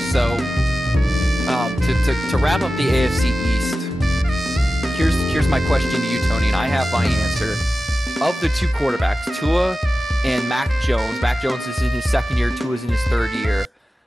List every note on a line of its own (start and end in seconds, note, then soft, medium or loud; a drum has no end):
0.00 0.09 G1 medium
0.00 0.90 F3 medium
0.00 0.91 C4 medium
0.00 0.91 D#4 medium
0.00 0.10 A#4 loud
0.00 0.91 A#4 medium
0.00 snare medium
0.00 closed hi-hat medium
0.11 0.35 G1 medium
0.11 0.42 F5 loud
0.11 kick loud
0.11 closed hi-hat medium
0.11 tambourine medium
0.29 closed hi-hat medium
0.39 0.95 D#5 loud
0.39 snare loud
0.39 clap loud
0.39 closed hi-hat medium
0.39 tambourine loud
0.56 0.65 C3 loud
0.56 kick loud
0.56 closed hi-hat soft
0.66 closed hi-hat medium
0.66 tambourine medium
0.84 0.93 A#1 loud
0.84 closed hi-hat medium
0.94 1.32 C2 loud
0.94 2.30 F3 medium
0.94 2.31 D4 medium
0.94 2.31 D#4 medium
0.94 2.32 A4 medium
0.94 1.75 D5 loud
0.94 kick loud
0.94 closed hi-hat medium
1.12 closed hi-hat soft
1.22 kick medium
1.22 closed hi-hat medium
1.22 tambourine medium
1.40 snare medium
1.40 closed hi-hat medium
1.50 snare loud
1.50 clap loud
1.50 closed hi-hat medium
1.50 tambourine medium
1.68 1.76 A#1 soft
1.68 closed hi-hat soft
1.78 1.93 A#1 loud
1.78 2.10 C5 loud
1.78 kick loud
1.78 closed hi-hat medium
1.78 tambourine medium
1.95 kick loud
1.95 closed hi-hat soft
2.05 2.35 A#4 loud
2.05 closed hi-hat medium
2.05 tambourine medium
2.23 2.32 G1 soft
2.23 snare medium
2.23 closed hi-hat medium
2.34 2.57 G1 medium
2.34 2.88 F3 soft
2.34 2.89 D4 soft
2.34 2.89 D#4 soft
2.34 2.90 G4 medium
2.34 2.65 A#4 medium
2.34 kick loud
2.34 closed hi-hat medium
2.34 tambourine medium
2.51 closed hi-hat medium
2.61 3.20 A4 medium
2.61 snare loud
2.61 clap loud
2.61 closed hi-hat medium
2.61 tambourine medium
2.79 2.88 C3 loud
2.79 closed hi-hat soft
2.89 3.50 F1 loud
2.89 5.07 F3 medium
2.89 5.08 C4 medium
2.89 5.08 D#4 medium
2.89 5.08 A4 medium
2.89 kick loud
2.89 closed hi-hat medium
2.89 tambourine medium
3.07 closed hi-hat medium
3.17 3.73 C5 medium
3.17 kick loud
3.17 closed hi-hat medium
3.35 closed hi-hat soft
3.45 kick medium
3.45 closed hi-hat medium
3.45 tambourine medium
3.63 snare medium
3.63 closed hi-hat medium
3.73 snare loud
3.73 clap loud
3.73 closed hi-hat medium
3.73 tambourine medium
3.91 3.98 F1 soft
3.91 closed hi-hat medium
4.00 4.15 F1 medium
4.00 4.22 D5 loud
4.00 kick medium
4.00 closed hi-hat medium
4.00 tambourine medium
4.18 kick loud
4.18 closed hi-hat medium
4.24 4.31 F5 medium
4.24 closed hi-hat medium
4.28 4.59 D#5 loud
4.28 tambourine medium
4.46 4.54 C2 soft
4.46 snare medium
4.46 closed hi-hat medium
4.56 4.79 C2 loud
4.56 4.86 F5 loud
4.56 kick loud
4.56 closed hi-hat medium
4.56 tambourine medium
4.74 closed hi-hat medium
4.83 5.42 D#5 loud
4.83 snare loud
4.83 clap loud
4.83 closed hi-hat medium
4.83 tambourine loud
5.01 5.10 F2 loud
5.01 kick loud
5.01 closed hi-hat soft
5.11 7.29 F3 medium
5.11 7.30 C4 medium
5.11 7.30 D#4 medium
5.11 5.21 G4 medium
5.11 closed hi-hat medium
5.11 tambourine medium
5.20 7.34 A4 medium
5.29 5.38 G1 medium
5.29 closed hi-hat medium
5.39 5.77 F1 loud
5.39 6.78 C5 loud
5.39 kick loud
5.39 closed hi-hat medium
5.57 closed hi-hat soft
5.67 kick medium
5.67 closed hi-hat medium
5.67 tambourine medium
5.85 snare medium
5.85 closed hi-hat medium
5.94 snare loud
5.94 clap loud
5.94 closed hi-hat medium
5.94 tambourine medium
6.12 6.20 F1 soft
6.12 closed hi-hat medium
6.22 6.37 F1 medium
6.22 kick medium
6.22 open hi-hat medium
6.22 tambourine medium
6.40 kick loud
6.40 closed hi-hat medium
6.50 closed hi-hat medium
6.50 tambourine medium
6.68 6.76 F2 medium
6.68 snare medium
6.68 closed hi-hat medium
6.78 7.09 F5 loud
6.78 closed hi-hat medium
6.78 tambourine medium
6.96 7.04 F2 loud
6.96 closed hi-hat medium
7.05 7.21 C2 loud
7.05 7.34 D#5 loud
7.05 snare loud
7.05 clap loud
7.05 closed hi-hat medium
7.05 tambourine medium
7.23 closed hi-hat soft
7.33 7.49 A1 medium
7.33 8.48 D5 loud
7.33 open hi-hat medium
7.33 tambourine medium
7.51 7.60 A#1 medium
7.51 closed hi-hat medium
7.61 kick loud
7.61 closed hi-hat medium
7.79 closed hi-hat soft
7.89 kick medium
7.89 closed hi-hat medium
8.07 snare medium
8.07 closed hi-hat medium
8.16 snare loud
8.16 clap medium
8.16 closed hi-hat medium
8.34 closed hi-hat medium
8.44 8.73 C5 medium
8.44 kick medium
8.44 closed hi-hat medium
8.61 kick medium
8.61 closed hi-hat medium
8.72 9.03 A#4 medium
8.72 closed hi-hat medium
8.89 snare medium
8.89 closed hi-hat medium
9.00 9.32 F5 medium
9.00 kick medium
9.00 closed hi-hat medium
9.17 closed hi-hat medium
9.27 9.87 D#5 loud
9.27 snare loud
9.27 clap medium
9.27 closed hi-hat medium
9.45 kick medium
9.45 closed hi-hat soft
9.55 closed hi-hat medium
9.73 closed hi-hat medium
9.83 10.68 D5 loud
9.83 kick loud
9.83 closed hi-hat medium
10.01 closed hi-hat soft
10.10 kick medium
10.10 closed hi-hat medium
10.28 snare medium
10.28 closed hi-hat medium
10.38 snare loud
10.38 clap medium
10.38 closed hi-hat medium
10.56 closed hi-hat soft
10.66 10.94 C5 medium
10.66 kick medium
10.66 closed hi-hat medium
10.84 kick medium
10.84 closed hi-hat soft
10.94 11.26 A#4 medium
10.94 closed hi-hat medium
11.12 snare medium
11.12 closed hi-hat medium
11.22 11.53 F5 medium
11.22 kick medium
11.22 closed hi-hat medium
11.40 closed hi-hat soft
11.50 12.09 D#5 medium
11.50 snare loud
11.50 clap medium
11.50 closed hi-hat medium
11.68 closed hi-hat soft
11.77 kick medium
11.77 closed hi-hat medium
11.95 closed hi-hat medium
12.05 12.63 D5 medium
12.05 kick loud
12.05 closed hi-hat medium
12.23 closed hi-hat soft
12.33 kick medium
12.33 closed hi-hat medium
12.51 snare medium
12.51 closed hi-hat medium
12.61 snare loud
12.61 clap medium
12.61 closed hi-hat medium
12.79 closed hi-hat soft
12.89 13.20 C5 medium
12.89 kick medium
12.89 closed hi-hat medium
13.06 kick medium
13.06 closed hi-hat soft
13.17 13.47 A4 medium
13.17 closed hi-hat medium
13.35 snare medium
13.35 closed hi-hat medium
13.44 13.65 F5 medium
13.44 kick medium
13.44 closed hi-hat medium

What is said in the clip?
So um, to, to to wrap up the AFC East, here's here's my question to you, Tony, and I have my answer. Of the two quarterbacks, Tua and Mac Jones. Mac Jones is in his second year. Tua is in his third year.